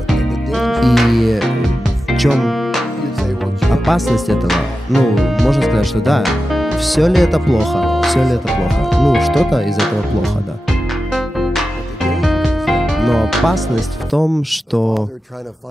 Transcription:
0.08 fm bass C2, synth keys C3 G3 A#3 D#4, clean electric guitar C4 D#4 G4 A#4, kick, closed hi-hat
0.53 alto saxophone A#3, closed hi-hat
0.76 fm bass C2, synth keys C3 G3 A#3 D#4
0.97 clean electric guitar C4 D#4 G4 A#4, clap, closed hi-hat
1.41 synth keys C3 G3 A#3 F4, fm bass C3, clean electric guitar C4 D#4 G4 A#4, clap, closed hi-hat
1.64 kick, closed hi-hat
1.86 fm bass C2, kick, closed hi-hat
2.08 fm bass C2, synth keys C3 G3 A#3 F4, clean electric guitar C4 D#4 G4 C5
2.30 fm bass C3, alto saxophone A#3, closed hi-hat
2.73 synth keys C3 G3 A#3 D#4, muted clean electric guitar stroke, clap, closed hi-hat
2.96 synth keys C3 G3 A#3 D#4, muted clean electric guitar stroke
3.18 fm bass G2, kick, closed hi-hat
3.41 fm bass G2
3.61 fm bass A#1, synth keys F3 A#3 C#4 G#4, clean electric guitar C#4 F4 G#4 A#4, kick, closed hi-hat
3.85 clap
4.06 alto saxophone C4, closed hi-hat
4.28 fm bass A#1, synth keys F3 A#3 C#4 G#4, alto saxophone C4
4.50 clean electric guitar C#4 F4 G#4 A#4, clap, closed hi-hat
4.93 fm bass A#2, synth keys F3 A#3 C#4 A#4, clean electric guitar C#4 F4 G#4 A#4, closed hi-hat
5.17 alto saxophone D#4, kick, closed hi-hat
5.39 kick, closed hi-hat
5.60 fm bass A#1, synth keys F3 A#3 C#4 A#4, clean electric guitar C#4 F4 G#4 A#4
5.83 kick, closed hi-hat
6.06 fm bass G#2
6.26 fm bass C#2, synth keys F3 A#3 C#4 G#4, muted clean electric guitar stroke, clap, closed hi-hat
6.49 synth keys F3 A#3 C#4 G#4, alto saxophone D#4, muted clean electric guitar stroke
6.71 fm bass A#1, closed hi-hat
6.94 fm bass A#1
7.15 fm bass D#2, synth keys D#3 G#3 C#4 F4, clean electric guitar D#4 F4 G#4 C#5, kick, closed hi-hat
7.59 alto saxophone F4, closed hi-hat
7.81 fm bass D#2, synth keys D#3 G#3 C#4 F4
8.03 clean electric guitar D#4 F4 G#4 C#5, clap, closed hi-hat
8.46 fm bass D#1, synth keys D#3 G#3 C#4 G5, clean electric guitar D#4 F4 G#4 C#5, clap, closed hi-hat
8.71 alto saxophone F4, kick, closed hi-hat
8.92 fm bass D#2, kick, closed hi-hat
9.14 fm bass D#2, synth keys D#3 G#3 C#4 G5, clean electric guitar D#4 F4 G#4 C#5
9.36 fm bass D#1, closed hi-hat
9.79 synth keys D#3 G#3 C#4 F4, muted clean electric guitar stroke, clap, closed hi-hat
10.02 fm bass C#2, synth keys D#3 G#3 C#4 F4, muted clean electric guitar stroke
10.24 fm bass G#2, kick, closed hi-hat
10.68 fm bass F1, synth keys D#3 G#3 C4 F4, clean electric guitar D#4 F4 G#4 C5, kick, closed hi-hat
10.90 clap
11.12 alto saxophone C4, closed hi-hat
11.35 fm bass F1, synth keys D#3 G#3 C4 F4, alto saxophone C4
11.55 clean electric guitar D#4 F4 G#4 C5, clap, closed hi-hat
12.00 fm bass F2, synth keys D#3 G#3 C4 G5, clean electric guitar D#4 F4 G#4 C5, closed hi-hat
12.23 alto saxophone D#4, kick, closed hi-hat
12.45 kick, closed hi-hat
12.66 fm bass F1, synth keys D#3 G#3 C4 G5, clean electric guitar D#4 F4 G#4 C5, alto saxophone F4
12.89 alto saxophone D#4, kick, closed hi-hat
13.12 fm bass D#2
13.32 fm bass G#1, synth keys D#3 G#3 C4 F4, muted clean electric guitar stroke, clap, closed hi-hat
13.55 synth keys D#3 G#3 C4 F4, muted clean electric guitar stroke
13.77 fm bass F1, closed hi-hat
14.00 fm bass F1

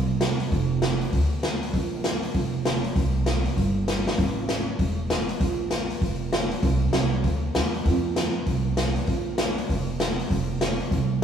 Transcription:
Already playing: upright bass C2
0.21 snare, closed hi-hat
0.40 open hi-hat
0.52 upright bass F1, kick, open hi-hat
0.82 snare, closed hi-hat
1.01 open hi-hat
1.13 upright bass D2, kick, open hi-hat
1.43 snare, closed hi-hat
1.63 open hi-hat
1.74 upright bass A#1, kick, open hi-hat
2.04 snare, closed hi-hat
2.23 open hi-hat
2.34 upright bass F1, kick, open hi-hat
2.65 snare, closed hi-hat
2.84 open hi-hat
2.96 upright bass C2, kick, open hi-hat
3.26 snare, closed hi-hat
3.45 open hi-hat
3.57 upright bass G1, kick, open hi-hat
3.88 snare, closed hi-hat
4.07 snare, open hi-hat
4.18 upright bass A1, kick, open hi-hat
4.49 snare, closed hi-hat
4.79 upright bass E1, kick, open hi-hat
5.10 snare, closed hi-hat
5.29 open hi-hat
5.40 upright bass A#1, kick, open hi-hat
5.71 snare, closed hi-hat
5.90 open hi-hat
6.01 upright bass F1, kick, open hi-hat
6.33 snare, closed hi-hat
6.51 open hi-hat
6.63 upright bass C2, kick, open hi-hat
6.93 upright bass C2, snare, closed hi-hat
7.24 upright bass D2, kick, open hi-hat
7.55 upright bass E2, snare, closed hi-hat
7.75 open hi-hat
7.86 upright bass F2, kick, open hi-hat
8.16 snare, closed hi-hat
8.46 upright bass C2, kick, open hi-hat
8.77 snare, closed hi-hat
8.96 open hi-hat
9.07 upright bass A#1, kick, open hi-hat
9.38 snare, closed hi-hat
9.58 open hi-hat
9.69 upright bass F1, kick, open hi-hat
10.00 snare, closed hi-hat
10.19 open hi-hat
10.30 upright bass F1, kick, open hi-hat
10.61 snare, closed hi-hat
10.80 open hi-hat
10.91 upright bass C2, kick, open hi-hat

